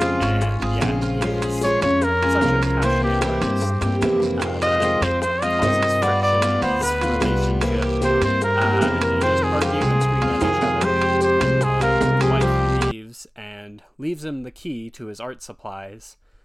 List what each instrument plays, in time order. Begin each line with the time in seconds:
Already playing: upright bass F2, trumpet F4
0.00 steel-string acoustic guitar C#3 F3 G#3 C4 F4, cuban tres G#4, high bongo, high timbale, short guiro, maracas
0.20 upright bass G#1, steel-string acoustic guitar G#3 C4 F4, cuban tres C#4, high bongo, high timbale, short guiro, maracas
0.41 muted steel-string acoustic guitar stroke, high bongo, long guiro, maracas
0.60 upright bass G#1, steel-string acoustic guitar G#3 C4 F4, cuban tres G#4, high bongo, high timbale
0.80 upright bass A#1, steel-string acoustic guitar C#3 F3 G#3 C4 F4, high bongo, low bongo, high timbale, low timbale, short guiro, maracas
1.01 cuban tres F4, high bongo, short guiro, maracas
1.21 steel-string acoustic guitar F3 G#3 C#4 F4, high bongo, high timbale, long guiro, maracas
1.42 cuban tres G#4, high timbale, maracas
1.61 steel-string acoustic guitar F3 G#3 C#4 F4, trumpet C#5, high bongo, short guiro, maracas
1.81 upright bass F2, cuban tres C#4, steel-string acoustic guitar C#4 F4, trumpet C#5, high timbale, short guiro, maracas
1.86 steel-string acoustic guitar G#3
2.01 trumpet A#4, muted steel-string acoustic guitar stroke, high bongo, long guiro, maracas
2.22 steel-string acoustic guitar G#3 C#4 F4, cuban tres G#4, high timbale
2.41 upright bass C2, steel-string acoustic guitar F3 G#3 C#4 F4, cuban tres F4, high bongo, low bongo, low timbale, short guiro, maracas
2.62 trumpet A#4, high timbale, short guiro, maracas
2.82 steel-string acoustic guitar C3 E3 A#3 C4 E4, cuban tres C4, trumpet C5, high bongo, high timbale, long guiro, maracas
3.04 trumpet G4
3.21 steel-string acoustic guitar C3 E3 A#3 C4 E4, cuban tres G4, trumpet G4, high bongo, high timbale, short guiro, maracas
3.41 upright bass G2, steel-string acoustic guitar A#3 C4 E4, cuban tres C4, high bongo, high timbale, short guiro, maracas
3.61 muted steel-string acoustic guitar stroke, high bongo, long guiro, maracas
3.81 upright bass G2, steel-string acoustic guitar A#3 C4 E4, cuban tres G4, high bongo, high timbale, maracas
4.01 upright bass F2, steel-string acoustic guitar C3 E3 A#3 C4 E4, low bongo, high timbale, low timbale, short guiro, maracas
4.20 low bongo, short guiro, maracas
4.40 steel-string acoustic guitar C3 D#3 G#3 C4 F4, high bongo, high timbale, long guiro, maracas
4.62 cuban tres F4, trumpet D#5, high timbale, maracas
4.80 steel-string acoustic guitar C3 D#3 G#3 C4 F4, high bongo, short guiro, maracas
5.01 upright bass F2, steel-string acoustic guitar G#3 C4 F4, cuban tres C4, trumpet C5, high timbale, short guiro, maracas
5.22 trumpet C5, muted steel-string acoustic guitar stroke, high bongo, long guiro, maracas
5.42 steel-string acoustic guitar G#3 C4 F4, cuban tres F4, trumpet D#5, high timbale, maracas
5.61 upright bass G2, steel-string acoustic guitar C3 D#3 C4 F4, cuban tres D#4, high bongo, low bongo, low timbale, short guiro, maracas
5.82 high timbale, short guiro, maracas
6.02 steel-string acoustic guitar G3 B3 F4, cuban tres B3, trumpet D5, high bongo, high timbale, long guiro, maracas
6.23 trumpet D5
6.42 steel-string acoustic guitar G3 B3 F4, cuban tres F4, high bongo, high timbale, short guiro, maracas
6.61 upright bass D2, cuban tres B3, steel-string acoustic guitar B3 F4, trumpet C5, high bongo, high timbale, short guiro, maracas
6.81 trumpet B4, muted steel-string acoustic guitar stroke, high bongo, long guiro, maracas
7.01 steel-string acoustic guitar B3 F4, cuban tres F4, high bongo, high timbale, maracas
7.20 upright bass C2, steel-string acoustic guitar G3 B3 F4, trumpet B4, high bongo, low bongo, high timbale, low timbale, short guiro, maracas
7.42 high bongo, short guiro, maracas
7.61 steel-string acoustic guitar C3 E3 A#3 C4 E4, high bongo, high timbale, long guiro, maracas
7.82 cuban tres G4, high timbale
8.01 steel-string acoustic guitar C3 E3 A#3 C4 E4, trumpet C5, high bongo, short guiro, maracas
8.21 upright bass G2, steel-string acoustic guitar A#3 C4 E4, cuban tres C4, trumpet C5, high timbale, short guiro, maracas
8.41 trumpet A#4, muted steel-string acoustic guitar stroke, high bongo, long guiro, maracas
8.62 steel-string acoustic guitar A#3 C4 E4, cuban tres G4, high timbale
8.81 upright bass F2, steel-string acoustic guitar C3 E3 A#3 C4 E4, cuban tres E4, high bongo, low bongo, low timbale, short guiro, maracas
9.01 trumpet A#4, high timbale, short guiro, maracas
9.21 steel-string acoustic guitar C3 D#3 G#3 C4 F4, cuban tres C4, trumpet C5, high bongo, high timbale, long guiro, maracas
9.43 trumpet G#4
9.61 steel-string acoustic guitar C3 D#3 G#3 C4 F4, cuban tres F4, trumpet G#4, high bongo, high timbale, short guiro, maracas
9.81 upright bass C2, steel-string acoustic guitar G#3 C4 F4, cuban tres C4, high timbale, short guiro, maracas
10.01 muted steel-string acoustic guitar stroke, high bongo, long guiro, maracas
10.21 upright bass D#2, steel-string acoustic guitar G#3 C4 F4, cuban tres F4, high bongo, high timbale
10.40 upright bass F2, steel-string acoustic guitar C3 D#3 G#3 C4 F4, trumpet G#4, high bongo, low bongo, high timbale, short guiro, maracas
10.61 cuban tres F4, high bongo, low timbale, short guiro, maracas
10.81 steel-string acoustic guitar C3 F3 G#3 C4 G4, trumpet C5, high bongo, high timbale, long guiro, maracas
11.02 cuban tres G4, high timbale
11.20 trumpet C5, high bongo, short guiro, maracas
11.40 upright bass C2, steel-string acoustic guitar F3 G#3 C4 G4, cuban tres C5, high timbale, short guiro, maracas
11.61 trumpet G#4, muted steel-string acoustic guitar stroke, high bongo, long guiro, maracas
11.80 steel-string acoustic guitar G#3 C4 G4, cuban tres F4, trumpet A#4, high timbale, maracas
12.01 upright bass C2, high bongo, low bongo, low timbale, short guiro, maracas
12.20 steel-string acoustic guitar F3 G#3 C4 G4, cuban tres G4, trumpet G#4, high timbale, short guiro, maracas
12.40 steel-string acoustic guitar C3 F3 G3 C4 F4, cuban tres C4, trumpet G4, high bongo, high timbale, long guiro, maracas
12.81 cuban tres G4, trumpet G4, high bongo, high timbale, short guiro, maracas